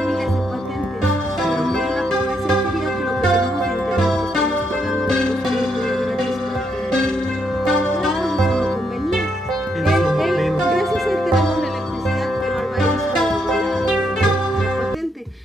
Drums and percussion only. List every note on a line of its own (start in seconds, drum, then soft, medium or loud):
0.28 tabla tin medium
0.28 tabla ge medium
0.65 tabla na medium
0.84 tabla ke medium
1.03 tabla tin medium
1.03 tabla ge medium
1.39 tabla na medium
1.75 tabla na medium
2.49 tabla na medium
2.49 tabla ge medium
3.24 tabla tin medium
3.24 tabla ge medium
3.61 tabla na medium
3.79 tabla ke medium
3.97 tabla tin medium
3.97 tabla ge medium
4.71 tabla te medium
4.89 tabla te medium
5.08 tabla ke soft
5.26 tabla te soft
5.45 tabla te medium
5.82 tabla te medium
6.18 tabla tin medium
6.55 tabla na soft
6.92 tabla tin medium
7.65 tabla na medium
8.39 tabla na medium
8.39 tabla ge medium
9.12 tabla tin medium
9.12 tabla ge medium
9.49 tabla na medium
9.67 tabla ke medium
9.85 tabla na medium
9.85 tabla ge medium
10.22 tabla te medium
10.58 tabla te medium
10.77 tabla te medium
10.95 tabla ke medium
11.14 tabla te medium
11.32 tabla na loud
11.32 tabla ge medium
12.05 tabla tin medium
12.05 tabla ge medium
12.40 tabla na medium
12.58 tabla ke medium
12.77 tabla tin medium
12.77 tabla ge medium
13.13 tabla na medium
13.30 tabla ke medium
13.49 tabla na medium
13.85 tabla na medium
14.21 tabla na medium
14.21 tabla ge medium
14.58 tabla ge soft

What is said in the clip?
miles de patentes, pero murió en la pobreza. Él quería que lo que tenemos de internet, que estamos pagando datos, él lo quería gratis para todo el mundo. Pero pues eso no convenía. gracias a él tenemos la electricidad, pero Alba Edison le robó la, la, patente.